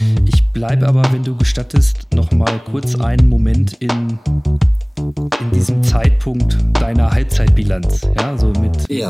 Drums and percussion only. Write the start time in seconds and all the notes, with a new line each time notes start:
0.17 kick, closed hi-hat
0.33 kick, closed hi-hat
0.69 closed hi-hat
0.88 closed hi-hat
1.04 clap, closed hi-hat
1.24 closed hi-hat
1.40 kick, closed hi-hat
1.59 closed hi-hat
1.76 kick, closed hi-hat
1.95 closed hi-hat
2.12 closed hi-hat
2.31 closed hi-hat
2.47 clap, closed hi-hat
2.83 closed hi-hat
3.02 closed hi-hat
3.19 kick, closed hi-hat
3.54 closed hi-hat
3.74 closed hi-hat
3.90 clap, closed hi-hat
4.09 closed hi-hat
4.26 closed hi-hat
4.45 closed hi-hat
4.61 kick, closed hi-hat
4.81 closed hi-hat
4.97 closed hi-hat
5.17 closed hi-hat
5.33 clap, closed hi-hat
5.68 closed hi-hat
5.88 kick, closed hi-hat
6.04 kick, closed hi-hat
6.40 closed hi-hat
6.59 closed hi-hat
6.76 clap, closed hi-hat
6.95 closed hi-hat
7.12 kick, closed hi-hat
7.31 closed hi-hat
7.47 kick, closed hi-hat
7.67 closed hi-hat
7.83 closed hi-hat
8.02 closed hi-hat
8.19 clap, closed hi-hat
8.55 closed hi-hat
8.74 closed hi-hat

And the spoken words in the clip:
Ich bleibe aber, wenn du gestattest, noch mal kurz einen Moment in, in diesem Zeitpunkt deiner Halbzeitbilanz, ja, so mit, ja.